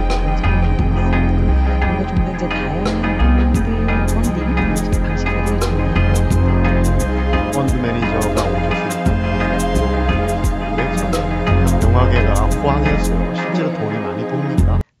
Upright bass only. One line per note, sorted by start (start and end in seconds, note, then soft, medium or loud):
0.00 0.41 F1 medium
0.44 0.75 F1 medium
0.79 1.45 F1 medium
1.48 1.84 C2 medium
1.82 3.17 F1 medium
3.20 3.51 C2 medium
3.54 4.21 F1 medium
4.23 4.60 C2 medium
4.58 5.93 F1 medium
5.96 6.27 F1 medium
6.30 6.97 F1 medium
6.99 7.35 C2 medium
7.34 8.69 F1 medium
9.06 9.72 F1 medium
9.75 10.11 C2 medium
10.09 11.44 F1 medium
11.47 11.78 F1 medium
11.82 12.48 F1 medium
12.51 12.87 C2 medium
12.86 13.20 F1 medium
14.58 14.81 F1 loud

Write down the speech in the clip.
그런 사례로 남아 있습니다. 그러니까요. 뭔가 좀 더 이제 다양한 펀드 펀딩 방식, 네. 방식들이 좀 많이 나올 것 같아요. 음, 네. 펀드 매니저가 오셨으니까 그 얘기 안 물어보고 넘어갈 수 없는데 올해 참 네. 영화계가 호황이었어요. 실제로 네. 돈이 많이 돕니까?